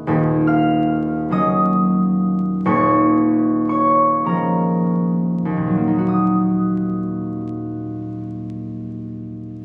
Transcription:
0.00 1.30 A#3 medium
0.00 0.34 D#4 medium
0.07 2.64 D#1 loud
0.07 2.65 D#2 loud
0.47 4.38 F5 loud
0.47 1.91 F6 loud
1.29 2.71 F#3 medium
1.29 5.21 A#3 medium
1.29 4.25 C#4 medium
1.29 5.22 D#5 medium
1.29 5.22 D#6 loud
2.65 6.11 D#1 loud
2.65 5.44 D#2 loud
2.65 3.70 C#5 loud
2.65 3.68 C#6 loud
3.69 6.12 C#5 medium
3.69 6.11 C#6 loud
4.24 6.12 F3 medium
4.24 6.13 G#3 medium
4.24 6.12 C#4 medium
4.24 8.16 A#5 loud
4.29 8.19 A#4 medium
5.45 9.64 D#2 medium
5.57 9.64 A#2 medium
5.67 9.64 F#3 medium
5.77 9.64 A#3 medium
5.87 9.64 D#4 medium
5.98 9.64 F#4 medium
6.08 9.64 D#6 medium

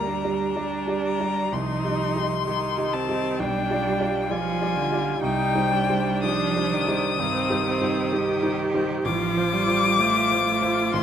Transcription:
0.00 1.55 D2 medium
0.00 0.25 G3 soft
0.00 0.53 G3 medium
0.00 0.25 G4 soft
0.00 0.25 D5 medium
0.00 1.04 A#5 medium
0.07 1.54 D4 medium
0.25 0.53 G3 medium
0.25 0.53 G4 soft
0.25 0.53 D5 medium
0.55 1.53 G3 medium
0.55 0.85 G3 soft
0.55 0.85 G4 soft
0.55 0.85 D5 medium
0.87 1.17 G3 soft
0.87 1.17 G4 soft
0.87 1.17 D5 medium
1.04 1.54 A#5 medium
1.20 1.49 G3 soft
1.20 1.49 G4 soft
1.20 1.49 D5 medium
1.51 1.83 C2 medium
1.51 2.45 F3 medium
1.51 2.46 D#4 medium
1.51 2.95 C6 loud
1.84 2.13 G3 soft
1.84 2.13 G4 soft
1.84 2.13 D#5 medium
2.16 2.44 G3 medium
2.16 2.44 G4 medium
2.16 2.44 D#5 medium
2.45 3.40 D#3 medium
2.45 2.75 G3 medium
2.45 2.96 D#4 medium
2.45 2.75 G4 medium
2.45 2.75 D#5 medium
2.78 3.06 G3 medium
2.78 3.06 G4 medium
2.78 3.06 D#5 medium
2.93 3.41 C4 medium
2.93 3.41 A5 loud
3.09 3.36 G3 medium
3.09 3.36 G4 soft
3.09 3.37 D#5 medium
3.38 3.69 B1 medium
3.38 4.31 G3 medium
3.38 4.32 D4 medium
3.38 4.32 G5 medium
3.71 3.97 G3 medium
3.71 3.98 F4 medium
3.71 3.98 D5 medium
4.00 4.27 G3 medium
4.00 4.28 F4 medium
4.00 4.28 D5 medium
4.30 4.78 F3 medium
4.30 4.58 G3 soft
4.30 5.21 F4 medium
4.30 4.58 F4 medium
4.30 4.58 D5 medium
4.30 5.21 G#5 loud
4.62 4.88 G3 medium
4.62 4.89 F4 medium
4.62 4.89 D5 medium
4.76 5.21 D3 medium
4.92 5.19 G3 medium
4.92 5.19 F4 medium
4.92 5.20 D5 medium
5.21 5.53 C2 medium
5.21 6.25 G3 medium
5.21 5.73 D#4 medium
5.21 6.21 G5 loud
5.55 5.86 G3 medium
5.55 5.86 D#4 medium
5.55 5.86 C5 medium
5.72 7.20 D4 medium
5.90 6.20 G3 medium
5.90 6.20 D#4 medium
5.90 6.20 C5 medium
6.22 6.74 F3 medium
6.22 6.53 G3 medium
6.22 6.53 D#4 medium
6.22 6.53 C5 medium
6.22 8.55 D#6 loud
6.56 6.84 G3 medium
6.56 6.85 D#4 medium
6.56 6.85 C5 medium
6.72 7.19 D#3 medium
6.88 7.16 G3 medium
6.88 7.16 D#4 medium
6.88 7.16 C5 medium
7.19 7.49 G2 medium
7.19 9.02 D#3 medium
7.19 7.66 C4 medium
7.50 7.78 G3 medium
7.50 7.79 D#4 medium
7.50 7.79 C5 medium
7.67 8.14 C4 medium
7.81 8.09 G3 medium
7.81 8.10 D#4 medium
7.81 8.10 C5 medium
8.12 8.40 G3 medium
8.12 8.41 D#4 medium
8.12 9.08 G4 medium
8.12 8.41 C5 medium
8.42 8.71 G3 medium
8.42 8.71 D#4 medium
8.42 8.71 C5 medium
8.74 9.02 G3 medium
8.74 9.02 D#4 medium
8.74 9.03 C5 medium
9.05 9.36 A1 medium
9.05 9.54 F3 medium
9.05 9.99 F4 medium
9.05 10.95 D6 loud
9.37 9.65 F3 medium
9.37 9.65 F4 medium
9.37 9.65 C5 medium
9.53 10.01 G3 medium
9.68 9.96 F3 medium
9.68 9.96 F4 medium
9.68 9.96 C5 medium
9.99 10.27 F3 medium
9.99 10.45 A3 medium
9.99 10.27 F4 medium
9.99 11.03 F4 medium
9.99 10.27 C5 medium
10.30 10.59 F3 medium
10.30 10.59 F4 medium
10.30 10.59 C5 medium
10.45 11.03 A3 medium
10.62 10.90 F3 medium
10.62 10.90 F4 medium
10.62 10.91 C5 medium
10.93 11.03 A1 medium
10.93 11.03 C6 loud

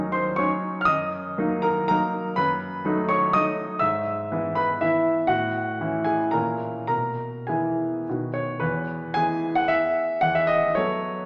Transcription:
0.00 0.40 D#2 medium
0.00 0.35 F#3 medium
0.00 0.35 C#4 medium
0.00 0.35 D#4 medium
0.00 0.41 A#4 medium
0.00 0.13 A#5 medium
0.12 0.37 C5 medium
0.12 0.38 C6 medium
0.36 0.83 F#3 soft
0.36 0.84 C#4 soft
0.36 0.84 D#4 medium
0.36 0.78 C#5 medium
0.36 0.80 C#6 medium
0.81 0.88 F6 medium
0.85 1.37 F#2 medium
0.85 1.60 D#5 medium
0.85 1.63 D#6 loud
1.38 1.85 F#3 medium
1.38 1.85 A#3 medium
1.38 1.86 D#4 medium
1.62 1.87 A#4 medium
1.62 1.87 A#5 medium
1.88 2.33 F#3 soft
1.88 2.33 A#3 soft
1.88 2.33 D#4 medium
1.88 2.33 A#4 medium
1.88 2.36 A#5 loud
2.36 2.84 F#2 medium
2.36 3.07 B4 medium
2.36 3.10 B5 loud
2.85 3.31 F#3 medium
2.85 3.31 A3 medium
2.85 3.31 D#4 medium
3.09 3.33 C#5 medium
3.09 3.34 C#6 medium
3.33 3.78 F#3 soft
3.33 3.78 A3 soft
3.33 3.78 D#4 medium
3.33 3.78 D#5 medium
3.33 3.81 D#6 loud
3.79 4.29 G#2 medium
3.79 4.52 E5 medium
3.79 4.56 E6 medium
4.32 4.78 E3 medium
4.32 4.78 B3 medium
4.32 4.79 E4 medium
4.55 4.80 B4 medium
4.55 4.81 B5 medium
4.81 5.25 E3 soft
4.81 5.26 B3 soft
4.81 5.26 E4 medium
4.81 5.29 E5 medium
5.27 5.77 A2 medium
5.27 6.02 F#4 medium
5.27 6.05 F#5 medium
5.81 6.30 E3 medium
5.81 6.30 C#4 soft
5.81 6.31 E4 medium
6.04 6.32 G#4 medium
6.04 6.33 G#5 medium
6.31 6.88 A#2 medium
6.31 6.85 E3 soft
6.31 6.85 C#4 soft
6.31 6.86 E4 soft
6.31 6.85 A#4 medium
6.31 6.86 A#5 medium
6.87 7.45 B2 soft
6.87 7.43 A#4 medium
6.87 7.47 A#5 medium
7.47 8.03 E3 soft
7.47 8.03 B3 soft
7.47 8.03 E4 soft
7.47 8.03 G#4 soft
7.47 8.06 G#5 medium
8.09 8.61 B2 medium
8.09 8.59 D#3 soft
8.09 8.59 B3 soft
8.09 8.59 F#4 soft
8.34 8.61 C#5 medium
8.60 9.14 E2 medium
8.60 9.15 B4 medium
9.14 10.18 E3 medium
9.14 10.19 B3 soft
9.14 10.19 G#4 medium
9.14 9.56 G#5 loud
9.55 9.70 F#5 loud
9.68 10.21 E5 loud
10.21 10.73 E2 medium
10.21 10.35 F#5 loud
10.35 10.48 E5 medium
10.47 10.74 D#5 loud
10.75 11.26 F#3 soft
10.75 11.26 B3 soft
10.75 11.26 A4 medium
10.75 11.26 C#5 medium

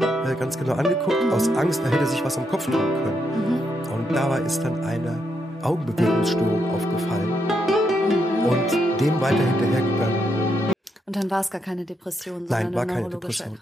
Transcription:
0.00 2.66 C3 soft
0.00 2.71 E3 soft
0.00 5.97 E3 medium
0.00 5.97 D4 medium
0.00 1.09 G4 soft
0.00 1.61 B4 medium
0.00 0.79 E5 medium
0.85 1.09 D5 medium
1.10 1.92 E4 soft
1.10 2.69 G4 soft
1.10 1.92 C5 medium
1.92 2.78 D4 soft
1.92 2.72 E4 soft
1.92 2.75 B4 medium
2.68 5.98 C3 soft
2.72 4.09 E3 soft
2.72 5.15 E4 soft
2.72 5.15 G4 soft
2.72 5.15 C5 medium
2.79 4.12 D4 soft
4.10 5.98 E3 soft
4.10 6.02 D4 soft
5.97 10.73 F3 medium
5.97 9.27 F3 soft
5.97 9.24 A3 medium
5.97 9.24 E4 medium
5.97 10.73 G4 medium
6.03 9.30 A3 soft
6.03 8.10 E4 medium
6.09 7.49 G4 soft
7.50 7.63 G#4 medium
7.68 7.89 A4 medium
7.89 8.18 G4 medium
8.10 8.30 F4 medium
8.30 8.45 E4 medium
8.52 8.72 D4 medium
8.72 8.90 F4 medium
9.29 10.73 A2 soft
9.29 10.67 G3 soft
9.29 10.73 A3 medium
9.29 10.73 C#4 medium
9.29 10.69 C#4 soft
9.29 10.70 F4 medium
10.69 10.73 G3 soft
10.69 10.73 C#4 soft

